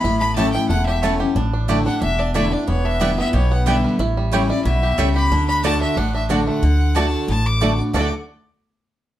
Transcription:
<<
  \new Staff \with { instrumentName = "Fiddle" } { \time 4/4 \key d \major \tempo 4 = 182 b''8 b''8 a''8 g''8 fis''8 e''8 cis''8. r16 | r4. fis''8 e''8 d''8 e''8 d''8 | cis''8 e''4 e''8 cis''8 fis''8 e''8. r16 | r4. d''8 e''4. b''8~ |
b''8 b''8 a''8 e''8 fis''8 e''8 d''8 fis''8~ | fis''4 a''4 a''8 d'''4 r8 | d'''8 r2. r8 | }
  \new Staff \with { instrumentName = "Mandolin" } { \time 4/4 \key d \major r4 <a e' cis'' a''>8 r4. <a e' cis'' a''>8 r8 | r4 <a e' d'' a''>8 r4. <a e' d'' a''>8 r8 | r4 <b e' d'' g''>8 r4. <b e' d'' g''>8 r8 | r4 <a e' cis'' g''>8 r4. <a e' cis'' g''>8 r8 |
r4 <a fis' d'' a''>8 r4. <a fis' d'' a''>8 r8 | r4 <a fis' d'' a''>8 r4. <a fis' d'' a''>8 r8 | <a fis' d'' a''>8 r2. r8 | }
  \new Staff \with { instrumentName = "Five-string banjo" } { \time 4/4 \key d \major e'8 a8 g'8 e'8 a8 g'8 a8 g'8 | d'8 d'8 g'8 d'8 d'8 d'8 a8 d'8 | b8 d'8 g'8 b8 g'8 b8 g'8 g8 | e'8 g8 g'8 e'8 g8 g'8 g8 g'8 |
d'8 d'8 d'8 d'8 d'8 d'8 d'8 a8 | r4 <a d'>8 r4. <a d'>8 r8 | <a d' fis' a'>8 r2. r8 | }
  \new Staff \with { instrumentName = "Steel-string acoustic guitar" } { \time 4/4 \key d \major << { r4 <e a cis' e'>8 <cis' e'>8 r4 <e a cis' e'>8 <cis' e'>8 | r4 <d a d' e'>8 <d' e'>8 r4 <d a d' e'>8 <d' e'>8 | r4 <d g b e'>8 <b e'>8 r4 <d g b e'>4 | r4 <e g cis' e'>8 <cis' e'>8 r2 |
r4 <d a d' fis'>4 r4 <d a d' fis'>4 | r4 <d a d' fis'>4 r4 <d a d' fis'>8 <d' fis'>8 | <d a d' fis'>8 r2. r8 | } \\ { a,2 e,2 | a,2 e,2 | e,2 b,2 | a,2 b,4 cis4 |
d2 a,2 | d2 a,2 | r1 | } >> }
  \new Staff \with { instrumentName = "Upright bass" } { \clef bass \time 4/4 \key d \major a,,2 e,,2 | a,,2 e,,2 | e,,2 b,,2 | a,,2 b,,4 cis,4 |
d,2 a,,2 | d,2 a,,2 | d,8 r2. r8 | }
>>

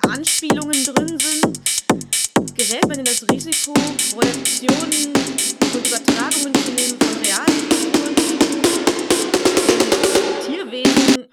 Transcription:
\new DrumStaff \with { instrumentName = "Drums" } \drummode { \time 4/4 \tempo 4 = 129 <hh bd>16 hh16 hho16 hh16 <hh bd>16 hh16 hho16 hh16 <hh bd>16 hh16 hho16 hho16 <hh bd>16 hh16 hho16 hh16 | <hh bd>16 hh16 hho16 hh16 <hh bd>16 hh16 hho16 hh16 <hh bd>16 hh16 hho16 hh16 <hh bd>16 hh16 hho16 hh16 | <hh bd sn>16 hh16 hho16 hh16 <hh bd sn>16 hh16 hho16 hh16 <hh bd sn>16 hh16 hho16 hh16 <hh bd sn>16 hh16 hho16 hh16 | <hh bd sn>16 hh16 hho16 hh16 <hh bd sn>16 hh16 hho16 hh16 <hh bd sn>16 hh16 hho16 hh16 <hh bd sn>16 hh16 hho16 hh16 |
<hh bd sn>16 hh16 <hho sn>16 hh16 <hh bd sn>16 hh16 <hho sn>16 hh16 <hh bd sn>16 hh16 <hho sn>16 hh16 <hh bd sn>16 hh16 <hho sn>16 hh16 | <hh bd sn>16 <hh sn>16 <hho sn>16 sn16 <hh bd sn>16 <hh sn>16 <hho sn>16 sn16 r4 r16 sn16 sn16 sn16 | }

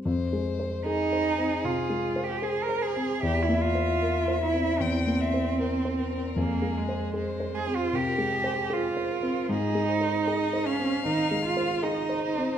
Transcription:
<<
  \new Staff \with { instrumentName = "Violin" } { \time 4/4 \key f \minor \tempo 4 = 77 c''4 aes'2 c''4 | e''2 g''8 e''8 c''8 bes'8 | aes'4 c''4 bes'8 aes'8 c''8 bes'8 | aes'8 c''8 ees''8 f''4. ees''8 c''8 | }
  \new Staff \with { instrumentName = "Cello" } { \time 4/4 \key f \minor r4 ees'4 f'8. g'16 aes'16 bes'16 aes'8 | g'16 e'16 f'4 e'8 c'2 | bes8 aes4 aes'16 f'16 g'4 f'4 | ees'4. des'8 ees'8 f'8 ees'4 | }
  \new Staff \with { instrumentName = "Grand piano" } { \time 4/4 \key f \minor \tuplet 3/2 { f,8 aes8 c''8 aes'8 c''8 c'8 c8 aes8 c''8 aes'8 c''8 c'8 } | \tuplet 3/2 { e,8 bes8 c''8 bes'8 c''8 c'8 e,8 bes8 c''8 bes'8 c''8 c'8 } | \tuplet 3/2 { f,8 aes8 c''8 aes'8 c''8 c'8 c8 aes8 c''8 aes'8 c''8 c'8 } | \tuplet 3/2 { aes,8 aes8 c''8 aes'8 c''8 c'8 ees8 aes8 c''8 aes'8 c''8 c'8 } | }
>>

